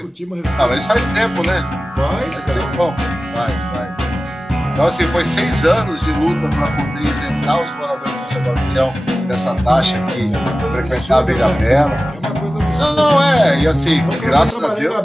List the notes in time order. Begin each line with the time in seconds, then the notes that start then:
0.44 F#2 C#3 F#3 A3 C#4 G#4, kick, floor tom
0.71 floor tom
0.95 F#2 C#3 F#3 A3 C#4 G#4, kick, snare
1.09 floor tom
1.20 F#3 A3 C#4 G#4
1.35 mid tom
1.43 F#3 A3 C#4 G#4, kick, floor tom, mid tom
1.71 floor tom
1.95 F#3 A3 C#4 G#4, kick
2.11 floor tom
2.21 C#3 F#3 C#4 F#4 G#4
2.47 C#3 F#3 C#4 F#4 G#4, kick, floor tom
2.60 mid tom
2.73 floor tom, mid tom
2.97 C#3 F#3 C#4 F#4 G#4, kick, snare
3.10 floor tom
3.23 C#4 F#4 G#4
3.35 mid tom
3.48 F#3 C#4 F#4 G#4, kick, floor tom, mid tom
3.74 floor tom
3.99 F#3 C#4 F#4 G#4, kick, snare
4.12 floor tom
4.25 C#4 F#4 G#4
4.50 E2 B2 F#3 G#3 B3 G#4, kick, floor tom
4.63 C#2
4.75 floor tom
5.00 E2 B2 F#3 G#3 B3 G#4, kick, snare
5.14 floor tom
5.25 E2 F#3 G#3 B3 G#4
5.39 mid tom
5.51 C#2 F#3 G#3 B3 G#4, kick, floor tom, mid tom
5.63 B1
5.77 floor tom
6.01 F#3 G#3 B3 G#4, kick
6.14 floor tom
6.27 D2 D3 B3 C#4 F#4
6.51 D3 B3 C#4 F#4, kick, floor tom
6.65 G#1, mid tom
6.78 floor tom, mid tom
7.04 D3 B3 C#4 F#4, kick, snare
7.16 floor tom
7.29 D2 B3 C#4 F#4
7.42 mid tom
7.53 D3 B3 C#4 F#4
8.04 D3 B3 C#4 F#4, snare
8.30 B3 C#4 F#4, mid tom
8.44 floor tom
8.56 F#2 C#3 F#3, kick, floor tom, crash
8.83 F#2 C#3
8.95 floor tom
9.07 F#2 C#3 F#3, snare
9.32 F#2 C#3 F#3, floor tom
9.58 C#3, kick, floor tom
9.70 E3
9.82 F#2 C#3 F#3
9.95 floor tom
10.08 F#2 C#3, snare
10.20 G#2
10.33 C#2 C#3 F#3 C#4, kick, mid tom
10.46 mid tom
10.59 C#3 F#3 C#4, floor tom
10.87 C#3 F#3
10.96 floor tom
11.10 C#2 C#3 F#3
11.35 C#3 F#3 C#4, floor tom
11.47 mid tom
11.59 F#3, kick, floor tom
11.71 C#3
11.85 G#1 C#3 F#3 C#4
11.98 floor tom
12.12 C#3 F#3
12.23 mid tom
12.35 D#2 C#3 F#3, mid tom
12.60 E2 B2 F#3, kick, floor tom
12.86 E2 B2
12.97 floor tom
13.09 E2 B2 E3, snare
13.35 E2 B2 F#3, floor tom
13.60 kick, floor tom
13.74 C#3
13.87 E2 B2 E3 F#3
13.98 floor tom
14.11 E2 B2, snare
14.24 E2
14.35 D2 D3 B3 C#4, kick, mid tom
14.47 mid tom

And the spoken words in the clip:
discutimos a respeito Não, mas faz disso. tempo, né? Faz, faz cara. Tempo. Faz, faz. Então, assim, foi seis anos de luta para poder isentar os moradores de São Sebastião dessa taxa que era uma coisa absurda, Ilha né, Bela. Que é uma coisa absurda. Não, não é, e assim, não, graças a Deus...